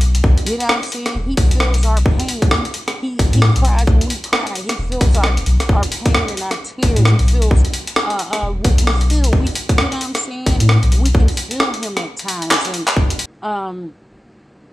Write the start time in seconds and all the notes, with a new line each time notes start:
Already playing: B1
0.01 open hi-hat
0.15 closed hi-hat
0.24 B1, kick
0.38 closed hi-hat
0.47 open hi-hat
0.60 closed hi-hat
0.69 cross-stick
0.83 closed hi-hat
0.92 open hi-hat
1.06 cross-stick, closed hi-hat
1.15 E1
1.37 B1, kick, open hi-hat
1.51 closed hi-hat
1.60 cross-stick
1.74 closed hi-hat
1.83 open hi-hat
1.97 closed hi-hat
2.06 F#1, kick
2.20 closed hi-hat
2.29 open hi-hat
2.42 kick, closed hi-hat
2.51 cross-stick
2.65 closed hi-hat
2.74 open hi-hat
2.88 cross-stick, closed hi-hat
3.19 A1, kick, open hi-hat
3.33 A2, closed hi-hat
3.42 cross-stick
3.56 B1, closed hi-hat
3.65 open hi-hat
3.79 closed hi-hat
3.87 B1, kick
4.01 closed hi-hat
4.10 open hi-hat
4.24 closed hi-hat
4.33 cross-stick
4.47 closed hi-hat
4.55 open hi-hat
4.69 cross-stick, closed hi-hat
4.78 E1
4.92 closed hi-hat
5.01 B1, kick, open hi-hat
5.15 closed hi-hat
5.24 cross-stick
5.37 E1, closed hi-hat
5.46 B1, open hi-hat
5.60 cross-stick, closed hi-hat
5.69 F#1, kick
5.83 closed hi-hat
5.92 open hi-hat
6.06 kick, closed hi-hat
6.15 cross-stick
6.28 closed hi-hat
6.37 open hi-hat
6.51 cross-stick, closed hi-hat
6.83 A1, kick, open hi-hat
6.96 A2, closed hi-hat
7.05 cross-stick
7.19 B1, closed hi-hat
7.28 open hi-hat
7.42 closed hi-hat
7.51 B1, kick
7.65 closed hi-hat
7.74 open hi-hat
7.87 closed hi-hat
7.96 cross-stick
8.10 closed hi-hat
8.19 open hi-hat
8.33 cross-stick, closed hi-hat
8.42 E1
8.65 B1, kick, open hi-hat
8.78 closed hi-hat
8.87 cross-stick
9.01 closed hi-hat
9.10 open hi-hat
9.24 closed hi-hat
9.33 F#1, kick
9.47 closed hi-hat
9.55 open hi-hat
9.69 kick, closed hi-hat
9.78 cross-stick
9.92 closed hi-hat
10.01 open hi-hat
10.15 cross-stick, closed hi-hat
10.46 A1, kick, open hi-hat
10.60 A2, closed hi-hat
10.69 cross-stick
10.83 B1, closed hi-hat
10.92 open hi-hat
11.06 closed hi-hat
11.15 B1, kick
11.28 closed hi-hat
11.37 open hi-hat
11.51 closed hi-hat
11.60 cross-stick
11.74 closed hi-hat
11.83 open hi-hat
11.97 cross-stick, closed hi-hat
12.19 closed hi-hat
12.28 open hi-hat
12.42 closed hi-hat
12.51 cross-stick, clap
12.65 closed hi-hat
12.74 open hi-hat
12.88 clap, closed hi-hat
12.97 F#1, kick
13.10 closed hi-hat
13.19 open hi-hat